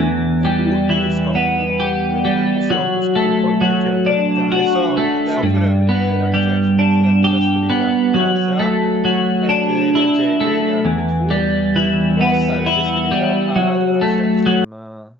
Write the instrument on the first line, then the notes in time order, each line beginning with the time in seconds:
clean electric guitar
0.00 E2
0.45 G3
0.89 E3
1.35 B3
1.80 G4
2.25 G3
2.70 F#3
3.16 A3
3.61 F#3
4.06 D4
4.52 F#4
4.97 A3
5.43 G2
5.89 B3
6.34 G3
6.79 D4
7.24 G4
7.70 B3
8.14 F#3
8.59 A3
9.05 F#3
9.49 D4
9.95 E4
10.40 A3
10.85 E2
11.30 G3
11.76 E3
12.21 B3
12.66 E4
13.11 G3
13.56 F#3
14.01 A3
14.46 F#3